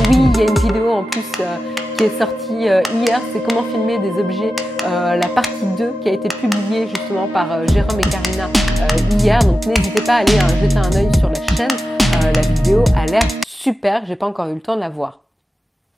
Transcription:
Already playing: wobble bass F#1, analog synth pad A#3 D#4 C#5, synth texture C6
0.05 finger snap
0.13 wobble bass G#1, closed hi-hat
0.26 wobble bass D#1, kick
0.34 cross-stick, closed hi-hat
0.48 cross-stick, closed hi-hat
0.56 kick, cross-stick, open hi-hat
0.69 cross-stick
0.78 analog synth pad A#3 D#4 D#5, synth texture C5
1.12 finger snap
1.34 finger snap
1.77 finger snap
1.99 finger snap
2.85 finger snap
3.07 finger snap
3.50 finger snap
4.58 finger snap
4.79 finger snap
5.23 finger snap
5.44 finger snap
6.30 finger snap
6.52 finger snap
6.82 swell
6.95 finger snap
7.68 wobble bass D#1, analog synth pad A#3 D#4 D#5, kick, closed hi-hat, impact
7.90 closed hi-hat
8.03 wobble bass A#1, finger snap
8.11 closed hi-hat
8.25 finger snap
8.33 closed hi-hat
8.55 wobble bass D#1, snare, closed hi-hat
8.68 finger snap
8.76 closed hi-hat
8.89 finger snap
8.98 closed hi-hat
9.11 closed hi-hat
9.19 open hi-hat
9.41 wobble bass D#1, kick, closed hi-hat
9.62 closed hi-hat
9.76 wobble bass A#1, finger snap
9.84 closed hi-hat
9.97 finger snap
10.06 closed hi-hat
10.27 wobble bass F#1, snare, closed hi-hat
10.40 finger snap
10.49 closed hi-hat
10.70 closed hi-hat
10.84 closed hi-hat
10.92 wobble bass D#1, kick, open hi-hat
11.14 wobble bass D#1, kick, closed hi-hat
11.35 closed hi-hat
11.48 wobble bass A#1, finger snap
11.57 closed hi-hat
11.70 finger snap
11.78 closed hi-hat
12.00 wobble bass D#1, snare, closed hi-hat
12.13 finger snap
12.21 closed hi-hat
12.35 finger snap
12.43 closed hi-hat
12.56 closed hi-hat
12.65 open hi-hat
12.86 wobble bass D#1, kick, closed hi-hat
13.08 closed hi-hat
13.21 wobble bass A#1, finger snap
13.29 closed hi-hat

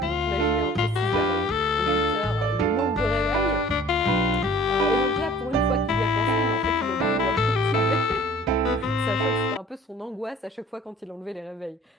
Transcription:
0.02 upright bass D2, alto saxophone F4
0.39 upright piano D4 F4 A4
0.75 upright bass A1, alto saxophone F4
0.95 alto saxophone G4
1.12 upright bass F2, upright piano D4 F4 B4
1.49 upright bass D2, alto saxophone A4
1.86 upright piano D4 F4 A4
2.23 upright bass A1
2.41 upright piano D5
2.59 upright bass F2, upright piano D4 F4 A4 F5
2.79 upright piano A5
2.96 upright bass G1, alto saxophone D4
3.33 upright piano D4 G4 B4
3.69 upright bass D2, alto saxophone D4
3.89 alto saxophone F4
4.06 upright bass B1, upright piano D4 G4 B4
4.42 upright bass G1, alto saxophone G4
4.79 upright piano D4 G4 B4
5.16 upright bass D2
5.53 upright bass B1, upright piano D4 G4 D5
5.89 upright bass A1, alto saxophone E4
6.27 upright piano C4 E4 A4
6.63 upright bass E2, alto saxophone E4
6.81 alto saxophone C4
7.00 upright bass C2, upright piano C4 E4 A4, alto saxophone D4
7.19 alto saxophone E4
7.37 upright bass A1, alto saxophone A4
7.55 alto saxophone G4
7.74 upright piano C4 E4 A4, alto saxophone A4
8.10 upright bass E2
8.47 upright bass C2, upright piano C4 E4 A4
8.65 alto saxophone B3
8.82 upright bass A1, alto saxophone C4
9.20 upright piano C4 E4 A4

